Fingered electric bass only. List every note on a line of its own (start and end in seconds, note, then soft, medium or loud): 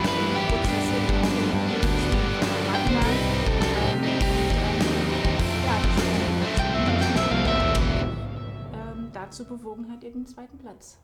0.00 0.42 G2 medium
0.50 0.63 E2 medium
0.65 1.04 G2 loud
1.09 1.49 G2 medium
1.53 1.67 G2 loud
1.83 2.10 D2 medium
2.12 2.79 G2 medium
2.86 3.00 D2 medium
3.02 3.42 C2 loud
3.47 3.86 C2 loud
3.91 4.17 C3 medium
4.21 4.47 C2 medium
4.50 5.16 D#2 medium
5.25 5.38 D#2 medium
5.39 5.79 F2 loud
5.83 6.23 F2 medium
6.27 6.41 F2 loud
6.57 6.84 C2 loud
6.86 7.13 F2 medium
7.15 7.29 B1 medium
7.31 7.44 C2 medium
7.45 7.59 D2 medium
7.60 7.74 E2 medium
7.75 8.03 E1 medium